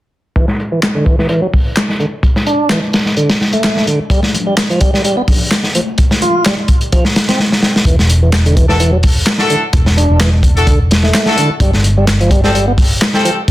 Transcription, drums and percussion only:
0.36 kick medium
0.36 closed hi-hat medium
0.48 snare soft
0.60 closed hi-hat medium
0.83 snare loud
0.83 clap medium
0.83 closed hi-hat medium
0.96 closed hi-hat soft
1.06 kick medium
1.06 closed hi-hat medium
1.19 snare soft
1.29 closed hi-hat medium
1.54 kick medium
1.54 open hi-hat medium
1.76 snare loud
1.76 clap medium
1.76 closed hi-hat medium
1.89 snare soft
2.00 closed hi-hat medium
2.23 kick loud
2.23 closed hi-hat medium
2.36 snare soft
2.46 closed hi-hat medium
2.69 snare loud
2.69 clap loud
2.69 closed hi-hat medium
2.93 snare loud
2.93 closed hi-hat medium
3.06 snare soft
3.17 closed hi-hat medium
3.29 snare medium
3.29 closed hi-hat medium
3.41 snare soft
3.53 closed hi-hat medium
3.64 snare loud
3.64 clap loud
3.64 closed hi-hat medium
3.77 snare medium
3.87 closed hi-hat medium
4.10 kick medium
4.10 closed hi-hat medium
4.23 snare soft
4.23 high conga medium
4.34 closed hi-hat medium
4.34 low conga medium
4.57 snare loud
4.57 clap loud
4.57 closed hi-hat medium
4.70 closed hi-hat soft
4.81 kick medium
4.81 closed hi-hat medium
4.94 snare soft
5.04 closed hi-hat medium
5.28 kick medium
5.28 open hi-hat medium
5.28 low conga medium
5.51 snare loud
5.51 clap loud
5.51 closed hi-hat medium
5.64 snare medium
5.75 closed hi-hat medium
5.75 high conga medium
5.98 kick medium
5.98 closed hi-hat medium
6.11 snare soft
6.11 high conga medium
6.22 closed hi-hat medium
6.22 low conga medium
6.45 snare medium
6.45 clap loud
6.45 closed hi-hat medium
6.68 kick medium
6.68 closed hi-hat medium
6.81 closed hi-hat soft
6.92 kick loud
6.92 closed hi-hat medium
7.05 snare soft
7.05 high conga medium
7.16 snare loud
7.16 closed hi-hat medium
7.28 snare loud
7.28 closed hi-hat medium
7.28 high conga medium
7.39 snare medium
7.52 snare medium
7.63 snare medium
7.76 snare medium
7.85 kick medium
7.85 closed hi-hat medium
7.99 snare medium
8.09 closed hi-hat medium
8.32 snare loud
8.32 clap loud
8.32 closed hi-hat medium
8.46 closed hi-hat soft
8.57 kick medium
8.57 closed hi-hat medium
8.69 snare soft
8.80 closed hi-hat medium
9.03 kick medium
9.03 open hi-hat medium
9.26 snare loud
9.26 clap loud
9.26 closed hi-hat medium
9.38 snare medium
9.50 closed hi-hat medium
9.73 kick loud
9.73 closed hi-hat medium
9.86 snare medium
9.98 closed hi-hat medium
10.20 snare loud
10.20 clap loud
10.20 closed hi-hat medium
10.43 kick medium
10.43 closed hi-hat medium
10.57 closed hi-hat soft
10.67 kick medium
10.67 closed hi-hat medium
10.91 snare loud
10.91 closed hi-hat medium
11.03 snare soft
11.14 snare loud
11.14 clap loud
11.14 closed hi-hat medium
11.26 snare medium
11.38 closed hi-hat medium
11.60 kick loud
11.60 closed hi-hat medium
11.74 snare soft
11.84 closed hi-hat medium
12.07 snare loud
12.07 clap loud
12.07 closed hi-hat medium
12.21 closed hi-hat soft
12.31 kick medium
12.31 closed hi-hat medium
12.44 snare soft
12.55 closed hi-hat medium
12.78 kick medium
12.78 open hi-hat medium
13.01 snare loud
13.01 clap loud
13.01 closed hi-hat medium
13.14 snare medium
13.25 closed hi-hat medium

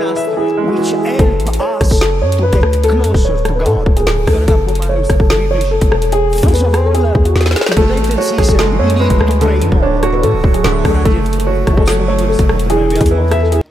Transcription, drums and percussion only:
1.19 kick loud
1.19 closed hi-hat medium
1.40 closed hi-hat medium
1.47 closed hi-hat medium
1.53 closed hi-hat loud
1.81 kick loud
1.81 cross-stick medium
1.81 closed hi-hat medium
1.91 kick loud
2.01 snare loud
2.32 closed hi-hat medium
2.53 kick medium
2.53 closed hi-hat medium
2.63 cross-stick loud
2.73 closed hi-hat medium
2.83 closed hi-hat medium
3.04 closed hi-hat medium
3.14 kick loud
3.45 cross-stick medium
3.45 closed hi-hat medium
3.66 closed hi-hat medium
3.86 kick loud
3.97 closed hi-hat medium
4.07 snare loud
4.07 closed hi-hat medium
4.27 kick loud
4.27 cross-stick loud
4.27 open hi-hat medium
4.48 kick loud
4.48 closed hi-hat medium
4.69 closed hi-hat medium
4.75 closed hi-hat medium
4.82 closed hi-hat medium
5.10 kick medium
5.10 cross-stick medium
5.10 closed hi-hat medium
5.20 kick loud
5.30 snare loud
5.61 closed hi-hat medium
5.81 kick medium
5.81 closed hi-hat medium
5.92 cross-stick loud
6.02 closed hi-hat medium
6.12 closed hi-hat medium
6.33 closed hi-hat medium
6.38 closed hi-hat medium
6.43 kick loud
6.43 closed hi-hat medium
6.48 closed hi-hat medium
6.74 cross-stick medium
6.74 closed hi-hat medium
6.95 closed hi-hat medium
7.15 kick loud
7.25 closed hi-hat medium
7.36 snare medium
7.36 closed hi-hat medium
7.41 snare medium
7.41 closed hi-hat medium
7.46 snare medium
7.46 closed hi-hat medium
7.51 snare medium
7.51 closed hi-hat medium
7.56 snare loud
7.56 closed hi-hat medium
7.61 snare medium
7.66 snare loud
7.72 snare loud
7.77 kick loud
7.77 closed hi-hat medium
7.97 closed hi-hat medium
8.04 closed hi-hat medium
8.11 closed hi-hat medium
8.38 kick loud
8.38 cross-stick medium
8.38 closed hi-hat medium
8.49 kick loud
8.59 snare loud
8.90 closed hi-hat medium
9.10 kick medium
9.10 closed hi-hat medium
9.21 cross-stick loud
9.31 closed hi-hat medium
9.41 closed hi-hat medium
9.62 closed hi-hat medium
9.72 kick loud
10.03 cross-stick medium
10.03 closed hi-hat medium
10.23 closed hi-hat medium
10.44 kick loud
10.54 closed hi-hat medium
10.64 snare loud
10.64 closed hi-hat medium
10.85 kick loud
10.85 cross-stick loud
10.85 open hi-hat medium
11.05 kick loud
11.05 closed hi-hat medium
11.26 closed hi-hat medium
11.33 closed hi-hat medium
11.40 closed hi-hat medium
11.67 kick loud
11.67 cross-stick medium
11.67 closed hi-hat medium
11.77 kick loud
11.88 snare loud
12.19 closed hi-hat medium
12.39 kick medium
12.39 closed hi-hat medium
12.49 cross-stick loud
12.59 closed hi-hat medium
12.70 closed hi-hat medium
12.90 closed hi-hat medium
12.96 closed hi-hat medium
13.01 kick loud
13.01 closed hi-hat medium
13.06 closed hi-hat medium
13.31 cross-stick medium
13.31 closed hi-hat medium
13.52 closed hi-hat medium

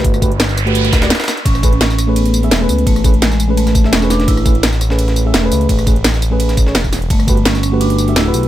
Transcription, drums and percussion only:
0.04 kick loud
0.04 closed hi-hat medium
0.04 closed hi-hat loud
0.14 cross-stick soft
0.14 closed hi-hat soft
0.14 tambourine soft
0.22 kick loud
0.22 closed hi-hat medium
0.22 tambourine medium
0.32 closed hi-hat soft
0.40 snare loud
0.40 closed hi-hat medium
0.40 closed hi-hat loud
0.49 snare soft
0.49 tambourine soft
0.57 cross-stick soft
0.57 closed hi-hat medium
0.57 tambourine medium
0.67 closed hi-hat soft
0.75 closed hi-hat medium
0.75 closed hi-hat loud
0.84 snare soft
0.84 closed hi-hat soft
0.84 tambourine soft
0.93 kick loud
0.93 snare loud
0.93 closed hi-hat medium
0.93 tambourine medium
1.02 snare loud
1.02 closed hi-hat medium
1.10 snare medium
1.10 snare loud
1.10 closed hi-hat medium
1.10 closed hi-hat loud
1.15 snare medium
1.15 closed hi-hat medium
1.20 snare medium
1.20 closed hi-hat medium
1.20 tambourine soft
1.24 snare medium
1.24 closed hi-hat medium
1.28 snare loud
1.28 snare soft
1.28 closed hi-hat medium
1.28 tambourine medium
1.37 snare soft
1.37 closed hi-hat soft
1.45 kick loud
1.45 closed hi-hat medium
1.45 closed hi-hat loud
1.45 ride medium
1.55 cross-stick soft
1.55 tambourine soft
1.63 kick loud
1.63 closed hi-hat medium
1.63 tambourine medium
1.73 closed hi-hat soft
1.81 snare loud
1.81 closed hi-hat medium
1.81 closed hi-hat loud
1.81 ride medium
1.90 snare soft
1.90 tambourine soft
1.98 cross-stick soft
1.98 closed hi-hat medium
1.98 tambourine medium
2.16 closed hi-hat loud
2.16 closed hi-hat medium
2.16 ride medium
2.25 closed hi-hat soft
2.25 closed hi-hat medium
2.34 closed hi-hat medium
2.34 tambourine medium
2.43 closed hi-hat medium
2.51 snare loud
2.51 closed hi-hat medium
2.51 closed hi-hat loud
2.51 ride medium
2.69 closed hi-hat medium
2.69 open hi-hat medium
2.69 tambourine medium
2.78 closed hi-hat soft
2.87 kick loud
2.87 closed hi-hat medium
2.87 closed hi-hat loud
2.87 ride medium
2.96 cross-stick soft
2.96 closed hi-hat soft
2.96 tambourine soft
3.04 kick loud
3.04 closed hi-hat medium
3.04 tambourine medium
3.14 closed hi-hat soft
3.22 snare loud
3.22 closed hi-hat medium
3.22 ride medium
3.31 snare soft
3.31 tambourine soft
3.40 closed hi-hat medium
3.40 tambourine medium
3.57 closed hi-hat medium
3.57 closed hi-hat loud
3.57 ride medium
3.67 snare soft
3.67 closed hi-hat soft
3.67 tambourine soft
3.75 kick loud
3.75 closed hi-hat medium
3.75 tambourine medium
3.84 snare soft
3.93 snare loud
3.93 closed hi-hat medium
3.93 closed hi-hat loud
3.93 ride medium
4.02 snare soft
4.02 tambourine soft
4.10 snare soft
4.10 closed hi-hat medium
4.10 open hi-hat medium
4.10 tambourine medium
4.20 snare medium
4.20 closed hi-hat soft
4.28 kick loud
4.28 closed hi-hat medium
4.28 closed hi-hat loud
4.28 ride medium
4.37 cross-stick soft
4.37 tambourine soft
4.46 kick loud
4.46 closed hi-hat medium
4.46 tambourine medium
4.55 closed hi-hat soft
4.63 snare loud
4.63 closed hi-hat medium
4.63 ride medium
4.73 snare soft
4.73 tambourine soft
4.81 cross-stick soft
4.81 closed hi-hat medium
4.81 tambourine medium
4.90 snare medium
4.99 closed hi-hat medium
4.99 ride medium
5.08 snare soft
5.08 closed hi-hat soft
5.16 closed hi-hat medium
5.16 tambourine medium
5.34 snare loud
5.34 closed hi-hat medium
5.34 ride medium
5.52 closed hi-hat medium
5.52 open hi-hat medium
5.52 tambourine medium
5.61 closed hi-hat soft
5.69 kick loud
5.69 closed hi-hat medium
5.69 ride medium
5.79 cross-stick soft
5.79 closed hi-hat soft
5.79 tambourine soft
5.87 kick loud
5.87 closed hi-hat medium
5.87 tambourine medium
5.96 closed hi-hat soft
6.04 snare loud
6.04 closed hi-hat medium
6.04 ride medium
6.14 snare soft
6.14 tambourine soft
6.22 closed hi-hat medium
6.22 tambourine medium
6.40 closed hi-hat medium
6.40 ride medium
6.49 snare soft
6.49 closed hi-hat soft
6.49 tambourine soft
6.57 kick loud
6.57 closed hi-hat medium
6.57 tambourine medium
6.67 snare soft
6.75 snare loud
6.75 closed hi-hat medium
6.75 ride medium
6.84 kick medium
6.84 tambourine soft
6.92 snare soft
6.92 open hi-hat medium
6.92 tambourine medium
7.02 closed hi-hat soft
7.10 kick loud
7.10 closed hi-hat medium
7.10 ride medium
7.20 cross-stick soft
7.20 tambourine soft
7.28 kick loud
7.28 closed hi-hat medium
7.28 tambourine medium
7.37 closed hi-hat soft
7.45 snare loud
7.45 closed hi-hat medium
7.45 ride medium
7.55 snare soft
7.55 tambourine soft
7.63 cross-stick soft
7.63 closed hi-hat medium
7.63 tambourine medium
7.81 closed hi-hat medium
7.81 ride medium
7.90 closed hi-hat medium
7.90 closed hi-hat soft
7.98 closed hi-hat medium
7.98 tambourine medium
8.08 closed hi-hat medium
8.16 snare loud
8.16 closed hi-hat medium
8.16 ride medium
8.34 closed hi-hat medium
8.34 open hi-hat medium
8.34 tambourine medium
8.43 closed hi-hat soft

